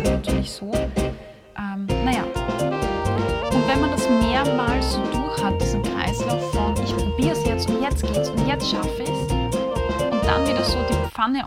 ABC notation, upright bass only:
X:1
M:4/4
L:1/16
Q:"Swing 16ths" 1/4=130
K:Bb
V:1 name="Upright bass" clef=bass
C,, z C,, z3 C,, z C,, z6 z | B,,,2 z2 B,,,2 z2 E,,2 G,,2 E,,2 E,2 | F,,2 z2 D,,2 z2 C,,2 z4 z F,, | B,,,2 z2 B,,2 z2 E,,2 G,,2 E,,2 E,2 |
F,,2 z2 D,,2 z2 C,,2 z4 z C,, | B,,,2 z2 D,,2 z2 E,,2 G,,2 E,,2 =E,,2 |]